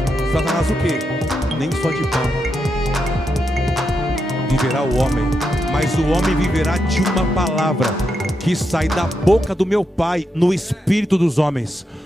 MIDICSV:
0, 0, Header, 1, 7, 480
1, 0, Start_track
1, 0, Key_signature, -3, "minor"
1, 0, Tempo, 410959
1, 84, Time_signature, 4, 2, 24, 8
1, 11052, End_track
2, 0, Start_track
2, 0, Title_t, "Synth texture"
2, 0, Program_c, 0, 99
2, 9682, Note_on_c, 0, 62, 84
2, 9682, Note_on_c, 0, 74, 83
2, 11052, Note_off_c, 0, 62, 0
2, 11052, Note_off_c, 0, 74, 0
2, 11052, End_track
3, 0, Start_track
3, 0, Title_t, "Cello"
3, 0, Program_c, 1, 42
3, 83, Note_on_c, 1, 67, 111
3, 564, Note_on_c, 1, 63, 109
3, 582, Note_off_c, 1, 67, 0
3, 1764, Note_off_c, 1, 63, 0
3, 2005, Note_on_c, 1, 67, 113
3, 2483, Note_on_c, 1, 70, 113
3, 2501, Note_off_c, 1, 67, 0
3, 2954, Note_off_c, 1, 70, 0
3, 2961, Note_on_c, 1, 68, 117
3, 3445, Note_on_c, 1, 65, 105
3, 3462, Note_off_c, 1, 68, 0
3, 3919, Note_off_c, 1, 65, 0
3, 3926, Note_on_c, 1, 65, 112
3, 4882, Note_on_c, 1, 63, 108
3, 4900, Note_off_c, 1, 65, 0
3, 5603, Note_off_c, 1, 63, 0
3, 5847, Note_on_c, 1, 62, 107
3, 6324, Note_on_c, 1, 65, 105
3, 6342, Note_off_c, 1, 62, 0
3, 6805, Note_on_c, 1, 63, 101
3, 6823, Note_off_c, 1, 65, 0
3, 7043, Note_on_c, 1, 62, 103
3, 7060, Note_off_c, 1, 63, 0
3, 7524, Note_on_c, 1, 59, 94
3, 7542, Note_off_c, 1, 62, 0
3, 9204, Note_off_c, 1, 59, 0
3, 11052, End_track
4, 0, Start_track
4, 0, Title_t, "Ambient pad"
4, 0, Program_c, 2, 92
4, 0, Note_on_c, 2, 48, 75
4, 0, Note_on_c, 2, 60, 97
4, 0, Note_on_c, 2, 70, 86
4, 0, Note_on_c, 2, 74, 81
4, 2005, Note_off_c, 2, 48, 0
4, 2005, Note_on_c, 2, 53, 84
4, 2558, Note_on_c, 2, 63, 79
4, 2561, Note_on_c, 2, 56, 82
4, 2851, Note_off_c, 2, 60, 0
4, 3099, Note_off_c, 2, 70, 0
4, 3500, Note_off_c, 2, 74, 0
4, 3655, Note_on_c, 2, 79, 79
4, 5842, Note_on_c, 2, 55, 90
4, 5843, Note_off_c, 2, 63, 0
4, 5844, Note_off_c, 2, 53, 0
4, 5984, Note_on_c, 2, 65, 74
4, 6705, Note_off_c, 2, 79, 0
4, 7576, Note_on_c, 2, 71, 78
4, 9683, Note_off_c, 2, 55, 0
4, 9683, Note_off_c, 2, 71, 0
4, 9683, Note_on_c, 2, 48, 80
4, 9684, Note_off_c, 2, 56, 0
4, 10013, Note_on_c, 2, 70, 91
4, 10072, Note_on_c, 2, 51, 89
4, 10337, Note_on_c, 2, 60, 88
4, 10686, Note_off_c, 2, 65, 0
4, 11052, Note_off_c, 2, 48, 0
4, 11052, Note_off_c, 2, 51, 0
4, 11052, Note_off_c, 2, 60, 0
4, 11052, Note_off_c, 2, 70, 0
4, 11052, End_track
5, 0, Start_track
5, 0, Title_t, "Acid bass"
5, 0, Program_c, 3, 38
5, 84, Note_on_c, 3, 48, 98
5, 171, Note_off_c, 3, 48, 0
5, 217, Note_on_c, 3, 48, 78
5, 286, Note_off_c, 3, 48, 0
5, 457, Note_on_c, 3, 50, 78
5, 526, Note_off_c, 3, 50, 0
5, 562, Note_on_c, 3, 55, 80
5, 691, Note_off_c, 3, 55, 0
5, 803, Note_on_c, 3, 48, 77
5, 931, Note_off_c, 3, 48, 0
5, 937, Note_on_c, 3, 48, 101
5, 1006, Note_off_c, 3, 48, 0
5, 1043, Note_on_c, 3, 48, 84
5, 1130, Note_off_c, 3, 48, 0
5, 1282, Note_on_c, 3, 48, 103
5, 1370, Note_off_c, 3, 48, 0
5, 1417, Note_on_c, 3, 51, 77
5, 1486, Note_off_c, 3, 51, 0
5, 1522, Note_on_c, 3, 60, 83
5, 1651, Note_off_c, 3, 60, 0
5, 1658, Note_on_c, 3, 46, 76
5, 1726, Note_off_c, 3, 46, 0
5, 1764, Note_on_c, 3, 51, 102
5, 1851, Note_off_c, 3, 51, 0
5, 1897, Note_on_c, 3, 60, 76
5, 1998, Note_off_c, 3, 60, 0
5, 2137, Note_on_c, 3, 50, 78
5, 2243, Note_on_c, 3, 48, 79
5, 2260, Note_off_c, 3, 50, 0
5, 2295, Note_off_c, 3, 48, 0
5, 2483, Note_on_c, 3, 48, 81
5, 2611, Note_off_c, 3, 48, 0
5, 2618, Note_on_c, 3, 48, 102
5, 2686, Note_off_c, 3, 48, 0
5, 2724, Note_on_c, 3, 48, 79
5, 2811, Note_off_c, 3, 48, 0
5, 2965, Note_on_c, 3, 50, 83
5, 3099, Note_on_c, 3, 48, 80
5, 3117, Note_off_c, 3, 50, 0
5, 3139, Note_off_c, 3, 48, 0
5, 3338, Note_on_c, 3, 48, 79
5, 3436, Note_off_c, 3, 48, 0
5, 3443, Note_on_c, 3, 48, 102
5, 3530, Note_off_c, 3, 48, 0
5, 3578, Note_on_c, 3, 48, 74
5, 3646, Note_off_c, 3, 48, 0
5, 3817, Note_on_c, 3, 50, 77
5, 3923, Note_on_c, 3, 48, 81
5, 3940, Note_off_c, 3, 50, 0
5, 3975, Note_off_c, 3, 48, 0
5, 4164, Note_on_c, 3, 48, 76
5, 4291, Note_off_c, 3, 48, 0
5, 4298, Note_on_c, 3, 48, 104
5, 4366, Note_off_c, 3, 48, 0
5, 4403, Note_on_c, 3, 48, 81
5, 4490, Note_off_c, 3, 48, 0
5, 4643, Note_on_c, 3, 50, 76
5, 4776, Note_on_c, 3, 48, 77
5, 4794, Note_off_c, 3, 50, 0
5, 4818, Note_off_c, 3, 48, 0
5, 5018, Note_on_c, 3, 48, 76
5, 5115, Note_off_c, 3, 48, 0
5, 5122, Note_on_c, 3, 48, 102
5, 5210, Note_off_c, 3, 48, 0
5, 5257, Note_on_c, 3, 48, 77
5, 5326, Note_off_c, 3, 48, 0
5, 5497, Note_on_c, 3, 50, 77
5, 5602, Note_on_c, 3, 48, 76
5, 5619, Note_off_c, 3, 50, 0
5, 5655, Note_off_c, 3, 48, 0
5, 5842, Note_on_c, 3, 47, 81
5, 5970, Note_off_c, 3, 47, 0
5, 5976, Note_on_c, 3, 47, 104
5, 6045, Note_off_c, 3, 47, 0
5, 6081, Note_on_c, 3, 47, 78
5, 6169, Note_off_c, 3, 47, 0
5, 6320, Note_on_c, 3, 50, 82
5, 6455, Note_on_c, 3, 47, 78
5, 6472, Note_off_c, 3, 50, 0
5, 6497, Note_off_c, 3, 47, 0
5, 6696, Note_on_c, 3, 47, 76
5, 6794, Note_off_c, 3, 47, 0
5, 6801, Note_on_c, 3, 47, 101
5, 6889, Note_off_c, 3, 47, 0
5, 6935, Note_on_c, 3, 47, 78
5, 7005, Note_off_c, 3, 47, 0
5, 7175, Note_on_c, 3, 50, 80
5, 7280, Note_on_c, 3, 47, 83
5, 7298, Note_off_c, 3, 50, 0
5, 7334, Note_off_c, 3, 47, 0
5, 7520, Note_on_c, 3, 47, 77
5, 7646, Note_off_c, 3, 47, 0
5, 7653, Note_on_c, 3, 47, 102
5, 7724, Note_off_c, 3, 47, 0
5, 7759, Note_on_c, 3, 47, 82
5, 7848, Note_off_c, 3, 47, 0
5, 8000, Note_on_c, 3, 50, 78
5, 8134, Note_on_c, 3, 47, 79
5, 8152, Note_off_c, 3, 50, 0
5, 8177, Note_off_c, 3, 47, 0
5, 8375, Note_on_c, 3, 47, 77
5, 8474, Note_off_c, 3, 47, 0
5, 8481, Note_on_c, 3, 47, 107
5, 8569, Note_off_c, 3, 47, 0
5, 8615, Note_on_c, 3, 47, 77
5, 8685, Note_off_c, 3, 47, 0
5, 8856, Note_on_c, 3, 50, 80
5, 8964, Note_on_c, 3, 47, 77
5, 8982, Note_off_c, 3, 50, 0
5, 9051, Note_off_c, 3, 47, 0
5, 9204, Note_on_c, 3, 55, 101
5, 9291, Note_off_c, 3, 55, 0
5, 9338, Note_on_c, 3, 47, 77
5, 9436, Note_off_c, 3, 47, 0
5, 9443, Note_on_c, 3, 47, 77
5, 9495, Note_off_c, 3, 47, 0
5, 9577, Note_on_c, 3, 43, 99
5, 9678, Note_off_c, 3, 43, 0
5, 11052, End_track
6, 0, Start_track
6, 0, Title_t, "Analog synth bass"
6, 0, Program_c, 4, 38
6, 0, Note_on_c, 4, 31, 83
6, 495, Note_off_c, 4, 31, 0
6, 698, Note_on_c, 4, 36, 97
6, 831, Note_off_c, 4, 36, 0
6, 938, Note_on_c, 4, 41, 82
6, 1002, Note_off_c, 4, 41, 0
6, 1659, Note_on_c, 4, 36, 100
6, 1722, Note_off_c, 4, 36, 0
6, 2619, Note_on_c, 4, 29, 99
6, 2751, Note_off_c, 4, 29, 0
6, 2860, Note_on_c, 4, 34, 80
6, 2923, Note_off_c, 4, 34, 0
6, 3204, Note_on_c, 4, 29, 83
6, 3733, Note_off_c, 4, 29, 0
6, 3817, Note_on_c, 4, 36, 86
6, 4336, Note_off_c, 4, 36, 0
6, 4538, Note_on_c, 4, 29, 100
6, 4671, Note_off_c, 4, 29, 0
6, 4777, Note_on_c, 4, 34, 82
6, 4841, Note_off_c, 4, 34, 0
6, 5257, Note_on_c, 4, 27, 100
6, 5321, Note_off_c, 4, 27, 0
6, 5737, Note_on_c, 4, 31, 100
6, 6256, Note_off_c, 4, 31, 0
6, 6458, Note_on_c, 4, 31, 99
6, 6591, Note_off_c, 4, 31, 0
6, 6696, Note_on_c, 4, 35, 81
6, 6761, Note_off_c, 4, 35, 0
6, 7042, Note_on_c, 4, 31, 82
6, 7572, Note_off_c, 4, 31, 0
6, 7658, Note_on_c, 4, 38, 84
6, 8176, Note_off_c, 4, 38, 0
6, 8376, Note_on_c, 4, 31, 99
6, 8510, Note_off_c, 4, 31, 0
6, 8616, Note_on_c, 4, 35, 82
6, 8681, Note_off_c, 4, 35, 0
6, 9337, Note_on_c, 4, 31, 101
6, 9401, Note_off_c, 4, 31, 0
6, 10298, Note_on_c, 4, 36, 95
6, 10431, Note_off_c, 4, 36, 0
6, 10537, Note_on_c, 4, 41, 81
6, 10601, Note_off_c, 4, 41, 0
6, 10884, Note_on_c, 4, 36, 82
6, 11052, Note_off_c, 4, 36, 0
6, 11052, End_track
7, 0, Start_track
7, 0, Title_t, "Drums"
7, 83, Note_on_c, 9, 36, 111
7, 84, Note_on_c, 9, 42, 75
7, 200, Note_off_c, 9, 36, 0
7, 200, Note_off_c, 9, 42, 0
7, 218, Note_on_c, 9, 42, 53
7, 335, Note_off_c, 9, 42, 0
7, 390, Note_on_c, 9, 36, 115
7, 458, Note_on_c, 9, 42, 36
7, 458, Note_on_c, 9, 75, 75
7, 507, Note_off_c, 9, 36, 0
7, 563, Note_off_c, 9, 42, 0
7, 563, Note_on_c, 9, 39, 124
7, 563, Note_on_c, 9, 42, 78
7, 575, Note_off_c, 9, 75, 0
7, 680, Note_off_c, 9, 39, 0
7, 680, Note_off_c, 9, 42, 0
7, 698, Note_on_c, 9, 36, 126
7, 804, Note_on_c, 9, 42, 51
7, 815, Note_off_c, 9, 36, 0
7, 921, Note_off_c, 9, 42, 0
7, 1044, Note_on_c, 9, 42, 77
7, 1111, Note_on_c, 9, 75, 50
7, 1161, Note_off_c, 9, 42, 0
7, 1179, Note_on_c, 9, 42, 52
7, 1227, Note_off_c, 9, 75, 0
7, 1295, Note_off_c, 9, 42, 0
7, 1418, Note_on_c, 9, 36, 88
7, 1419, Note_on_c, 9, 42, 35
7, 1445, Note_off_c, 9, 42, 0
7, 1445, Note_on_c, 9, 42, 29
7, 1490, Note_off_c, 9, 42, 0
7, 1490, Note_on_c, 9, 42, 23
7, 1525, Note_off_c, 9, 42, 0
7, 1525, Note_on_c, 9, 39, 127
7, 1525, Note_on_c, 9, 42, 81
7, 1535, Note_off_c, 9, 36, 0
7, 1642, Note_off_c, 9, 39, 0
7, 1642, Note_off_c, 9, 42, 0
7, 1659, Note_on_c, 9, 42, 52
7, 1766, Note_on_c, 9, 75, 76
7, 1776, Note_off_c, 9, 42, 0
7, 1882, Note_off_c, 9, 75, 0
7, 2004, Note_on_c, 9, 36, 106
7, 2006, Note_on_c, 9, 42, 75
7, 2121, Note_off_c, 9, 36, 0
7, 2123, Note_off_c, 9, 42, 0
7, 2140, Note_on_c, 9, 42, 51
7, 2246, Note_on_c, 9, 75, 52
7, 2257, Note_off_c, 9, 42, 0
7, 2363, Note_off_c, 9, 75, 0
7, 2379, Note_on_c, 9, 36, 101
7, 2379, Note_on_c, 9, 42, 36
7, 2485, Note_off_c, 9, 42, 0
7, 2485, Note_on_c, 9, 39, 119
7, 2485, Note_on_c, 9, 42, 77
7, 2495, Note_off_c, 9, 36, 0
7, 2601, Note_off_c, 9, 39, 0
7, 2601, Note_off_c, 9, 42, 0
7, 2618, Note_on_c, 9, 36, 124
7, 2619, Note_on_c, 9, 42, 50
7, 2735, Note_off_c, 9, 36, 0
7, 2736, Note_off_c, 9, 42, 0
7, 2860, Note_on_c, 9, 75, 78
7, 2964, Note_on_c, 9, 42, 75
7, 2977, Note_off_c, 9, 75, 0
7, 3081, Note_off_c, 9, 42, 0
7, 3098, Note_on_c, 9, 36, 123
7, 3099, Note_on_c, 9, 42, 51
7, 3215, Note_off_c, 9, 36, 0
7, 3216, Note_off_c, 9, 42, 0
7, 3339, Note_on_c, 9, 42, 35
7, 3444, Note_off_c, 9, 42, 0
7, 3444, Note_on_c, 9, 39, 121
7, 3444, Note_on_c, 9, 42, 76
7, 3561, Note_off_c, 9, 39, 0
7, 3561, Note_off_c, 9, 42, 0
7, 3580, Note_on_c, 9, 42, 51
7, 3580, Note_on_c, 9, 75, 51
7, 3684, Note_on_c, 9, 36, 123
7, 3696, Note_off_c, 9, 42, 0
7, 3696, Note_off_c, 9, 75, 0
7, 3801, Note_off_c, 9, 36, 0
7, 3819, Note_on_c, 9, 42, 37
7, 3924, Note_on_c, 9, 36, 102
7, 3926, Note_off_c, 9, 42, 0
7, 3926, Note_on_c, 9, 42, 75
7, 4041, Note_off_c, 9, 36, 0
7, 4042, Note_off_c, 9, 42, 0
7, 4060, Note_on_c, 9, 42, 51
7, 4165, Note_on_c, 9, 75, 79
7, 4177, Note_off_c, 9, 42, 0
7, 4281, Note_off_c, 9, 75, 0
7, 4298, Note_on_c, 9, 36, 98
7, 4299, Note_on_c, 9, 42, 36
7, 4405, Note_off_c, 9, 42, 0
7, 4405, Note_on_c, 9, 39, 116
7, 4405, Note_on_c, 9, 42, 73
7, 4415, Note_off_c, 9, 36, 0
7, 4521, Note_off_c, 9, 39, 0
7, 4521, Note_off_c, 9, 42, 0
7, 4538, Note_on_c, 9, 36, 120
7, 4539, Note_on_c, 9, 42, 51
7, 4655, Note_off_c, 9, 36, 0
7, 4656, Note_off_c, 9, 42, 0
7, 4883, Note_on_c, 9, 42, 77
7, 4883, Note_on_c, 9, 75, 53
7, 5000, Note_off_c, 9, 42, 0
7, 5000, Note_off_c, 9, 75, 0
7, 5017, Note_on_c, 9, 42, 51
7, 5134, Note_off_c, 9, 42, 0
7, 5257, Note_on_c, 9, 42, 35
7, 5363, Note_off_c, 9, 42, 0
7, 5363, Note_on_c, 9, 39, 122
7, 5363, Note_on_c, 9, 42, 78
7, 5480, Note_off_c, 9, 39, 0
7, 5480, Note_off_c, 9, 42, 0
7, 5497, Note_on_c, 9, 42, 51
7, 5497, Note_on_c, 9, 75, 80
7, 5614, Note_off_c, 9, 42, 0
7, 5614, Note_off_c, 9, 75, 0
7, 5737, Note_on_c, 9, 42, 16
7, 5764, Note_off_c, 9, 42, 0
7, 5764, Note_on_c, 9, 42, 18
7, 5790, Note_off_c, 9, 42, 0
7, 5790, Note_on_c, 9, 42, 21
7, 5817, Note_off_c, 9, 42, 0
7, 5817, Note_on_c, 9, 42, 23
7, 5843, Note_on_c, 9, 36, 101
7, 5844, Note_off_c, 9, 42, 0
7, 5844, Note_on_c, 9, 42, 75
7, 5878, Note_off_c, 9, 42, 0
7, 5878, Note_on_c, 9, 42, 27
7, 5912, Note_off_c, 9, 42, 0
7, 5912, Note_on_c, 9, 42, 29
7, 5945, Note_off_c, 9, 42, 0
7, 5945, Note_on_c, 9, 42, 32
7, 5960, Note_off_c, 9, 36, 0
7, 5979, Note_off_c, 9, 42, 0
7, 5979, Note_on_c, 9, 42, 53
7, 6096, Note_off_c, 9, 42, 0
7, 6218, Note_on_c, 9, 36, 99
7, 6219, Note_on_c, 9, 42, 37
7, 6324, Note_off_c, 9, 42, 0
7, 6324, Note_on_c, 9, 39, 114
7, 6324, Note_on_c, 9, 42, 78
7, 6335, Note_off_c, 9, 36, 0
7, 6441, Note_off_c, 9, 39, 0
7, 6441, Note_off_c, 9, 42, 0
7, 6458, Note_on_c, 9, 36, 119
7, 6459, Note_on_c, 9, 42, 49
7, 6512, Note_off_c, 9, 42, 0
7, 6512, Note_on_c, 9, 42, 39
7, 6564, Note_off_c, 9, 42, 0
7, 6564, Note_on_c, 9, 42, 33
7, 6574, Note_off_c, 9, 36, 0
7, 6632, Note_off_c, 9, 42, 0
7, 6632, Note_on_c, 9, 42, 27
7, 6749, Note_off_c, 9, 42, 0
7, 6804, Note_on_c, 9, 42, 79
7, 6804, Note_on_c, 9, 75, 83
7, 6921, Note_off_c, 9, 42, 0
7, 6921, Note_off_c, 9, 75, 0
7, 6938, Note_on_c, 9, 36, 112
7, 6939, Note_on_c, 9, 42, 53
7, 7054, Note_off_c, 9, 36, 0
7, 7056, Note_off_c, 9, 42, 0
7, 7179, Note_on_c, 9, 42, 35
7, 7204, Note_off_c, 9, 42, 0
7, 7204, Note_on_c, 9, 42, 28
7, 7231, Note_off_c, 9, 42, 0
7, 7231, Note_on_c, 9, 42, 78
7, 7284, Note_on_c, 9, 39, 118
7, 7329, Note_off_c, 9, 42, 0
7, 7329, Note_on_c, 9, 42, 16
7, 7364, Note_off_c, 9, 42, 0
7, 7364, Note_on_c, 9, 42, 13
7, 7401, Note_off_c, 9, 39, 0
7, 7480, Note_off_c, 9, 42, 0
7, 7525, Note_on_c, 9, 42, 53
7, 7525, Note_on_c, 9, 75, 55
7, 7591, Note_on_c, 9, 36, 114
7, 7642, Note_off_c, 9, 42, 0
7, 7642, Note_off_c, 9, 75, 0
7, 7658, Note_on_c, 9, 42, 37
7, 7708, Note_off_c, 9, 36, 0
7, 7763, Note_off_c, 9, 42, 0
7, 7763, Note_on_c, 9, 42, 80
7, 7880, Note_off_c, 9, 42, 0
7, 7899, Note_on_c, 9, 42, 55
7, 8016, Note_off_c, 9, 42, 0
7, 8139, Note_on_c, 9, 42, 17
7, 8139, Note_on_c, 9, 75, 86
7, 8165, Note_off_c, 9, 42, 0
7, 8165, Note_on_c, 9, 42, 23
7, 8208, Note_off_c, 9, 42, 0
7, 8208, Note_on_c, 9, 42, 30
7, 8244, Note_off_c, 9, 42, 0
7, 8244, Note_on_c, 9, 39, 117
7, 8244, Note_on_c, 9, 42, 80
7, 8256, Note_off_c, 9, 75, 0
7, 8361, Note_off_c, 9, 39, 0
7, 8361, Note_off_c, 9, 42, 0
7, 8378, Note_on_c, 9, 42, 54
7, 8495, Note_off_c, 9, 42, 0
7, 8723, Note_on_c, 9, 42, 81
7, 8840, Note_off_c, 9, 42, 0
7, 8858, Note_on_c, 9, 42, 56
7, 8858, Note_on_c, 9, 75, 56
7, 8975, Note_off_c, 9, 42, 0
7, 8975, Note_off_c, 9, 75, 0
7, 9151, Note_on_c, 9, 39, 117
7, 9204, Note_on_c, 9, 42, 84
7, 9267, Note_off_c, 9, 39, 0
7, 9321, Note_off_c, 9, 42, 0
7, 9338, Note_on_c, 9, 42, 55
7, 9446, Note_on_c, 9, 37, 64
7, 9446, Note_on_c, 9, 75, 38
7, 9455, Note_off_c, 9, 42, 0
7, 9513, Note_off_c, 9, 75, 0
7, 9513, Note_on_c, 9, 75, 50
7, 9562, Note_off_c, 9, 37, 0
7, 9579, Note_off_c, 9, 75, 0
7, 9579, Note_on_c, 9, 37, 76
7, 9579, Note_on_c, 9, 42, 39
7, 9579, Note_on_c, 9, 75, 60
7, 9632, Note_off_c, 9, 75, 0
7, 9632, Note_on_c, 9, 75, 70
7, 9684, Note_off_c, 9, 42, 0
7, 9684, Note_on_c, 9, 36, 97
7, 9684, Note_on_c, 9, 42, 79
7, 9696, Note_off_c, 9, 37, 0
7, 9749, Note_off_c, 9, 75, 0
7, 9801, Note_off_c, 9, 36, 0
7, 9801, Note_off_c, 9, 42, 0
7, 9818, Note_on_c, 9, 42, 53
7, 9935, Note_off_c, 9, 42, 0
7, 10058, Note_on_c, 9, 36, 98
7, 10060, Note_on_c, 9, 42, 37
7, 10165, Note_off_c, 9, 42, 0
7, 10165, Note_on_c, 9, 42, 77
7, 10175, Note_off_c, 9, 36, 0
7, 10282, Note_off_c, 9, 42, 0
7, 10299, Note_on_c, 9, 42, 51
7, 10405, Note_on_c, 9, 39, 109
7, 10416, Note_off_c, 9, 42, 0
7, 10522, Note_off_c, 9, 39, 0
7, 10646, Note_on_c, 9, 42, 78
7, 10762, Note_off_c, 9, 42, 0
7, 10779, Note_on_c, 9, 36, 115
7, 10832, Note_on_c, 9, 42, 52
7, 10895, Note_off_c, 9, 36, 0
7, 10949, Note_off_c, 9, 42, 0
7, 11052, End_track
0, 0, End_of_file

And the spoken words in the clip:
Satanás o que? Nem só de pão viverá o homem, mas o homem viverá de uma palavra que sai da boca do meu Pai no espírito dos homens.